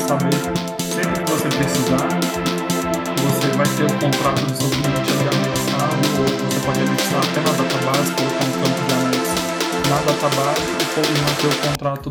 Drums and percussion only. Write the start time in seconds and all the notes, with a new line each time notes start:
0.08 closed hi-hat
0.20 closed hi-hat
0.32 snare, open hi-hat
0.44 closed hi-hat
0.56 snare, closed hi-hat
0.68 closed hi-hat
0.79 open hi-hat
0.91 snare, closed hi-hat
1.03 closed hi-hat
1.15 closed hi-hat
1.27 open hi-hat
1.39 closed hi-hat
1.51 snare, closed hi-hat
1.63 closed hi-hat
1.75 open hi-hat
1.87 snare, closed hi-hat
1.98 closed hi-hat
2.10 closed hi-hat
2.22 snare, open hi-hat
2.34 closed hi-hat
2.46 snare, closed hi-hat
2.58 closed hi-hat
2.70 open hi-hat
2.82 closed hi-hat
2.94 closed hi-hat
3.06 closed hi-hat
3.17 snare, open hi-hat
3.29 closed hi-hat
3.41 snare, closed hi-hat
3.53 closed hi-hat
3.65 open hi-hat
3.77 closed hi-hat
3.89 closed hi-hat
4.01 closed hi-hat
4.13 snare, open hi-hat
4.25 closed hi-hat
4.37 snare, closed hi-hat
4.48 closed hi-hat
4.60 open hi-hat
4.72 snare
4.84 closed hi-hat
4.96 closed hi-hat
5.08 snare, open hi-hat
5.20 closed hi-hat
5.32 snare, closed hi-hat
5.44 closed hi-hat
5.56 open hi-hat
5.68 snare
5.79 closed hi-hat
5.91 closed hi-hat
6.03 snare, open hi-hat
6.15 closed hi-hat
6.27 snare, closed hi-hat
6.39 closed hi-hat
6.51 open hi-hat
6.63 closed hi-hat
6.75 closed hi-hat
6.87 closed hi-hat
6.98 snare, open hi-hat
7.10 closed hi-hat
7.22 snare, closed hi-hat
7.34 closed hi-hat
7.46 snare, open hi-hat
7.58 closed hi-hat
7.70 snare, closed hi-hat
7.82 closed hi-hat
7.94 snare, open hi-hat
8.06 closed hi-hat
8.18 snare, closed hi-hat
8.30 closed hi-hat
8.41 snare, open hi-hat
8.53 closed hi-hat
8.65 snare, closed hi-hat
8.77 closed hi-hat
8.89 snare, open hi-hat
9.01 closed hi-hat
9.13 snare, closed hi-hat
9.25 closed hi-hat
9.37 snare, open hi-hat
9.49 closed hi-hat
9.61 snare, closed hi-hat
9.72 closed hi-hat
9.84 snare, open hi-hat
9.96 closed hi-hat
10.08 snare, closed hi-hat
10.20 closed hi-hat
10.32 snare, open hi-hat
10.44 closed hi-hat
10.56 snare, closed hi-hat
10.68 closed hi-hat
10.80 snare, open hi-hat
10.92 closed hi-hat
11.04 snare, closed hi-hat
11.15 snare, closed hi-hat
11.27 snare, open hi-hat
11.39 snare, closed hi-hat
11.51 snare, closed hi-hat
11.63 snare, closed hi-hat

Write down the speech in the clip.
saber sempre que você precisar. Você vai ter o contrato do seu cliente ali anexado, ou você pode anexar até na database, colocar um campo de anexo na database e, e manter o contrato